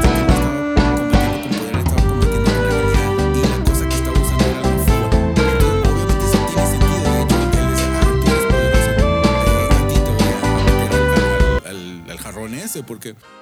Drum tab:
CC |x--------x------|----------------|----------------|----------------|
HH |----------------|x-x-x-x-x-x-x-x-|x-x-x-x-x-x-x-x-|x-xxx-x-x-x-xxx-|
SD |o-o---o--o--o---|----o-------o---|----o-------o---|----o-------o---|
T2 |--------------o-|----------------|----------------|----------------|
FT |---------------o|----------------|----------------|----------------|
BD |o-o---o--o------|o-o-----o-----o-|--o-----o-o---o-|o-o-----o-----o-|

CC |----------------|----------------|
HH |x-x-x-x-x-x-x-x-|x-x-x-x-x-x-x-x-|
SD |----o-------oo--|----o--o----o---|
T2 |----------------|----------------|
FT |----------------|----------------|
BD |--o---o-o-o---o-|o-o-----o-----o-|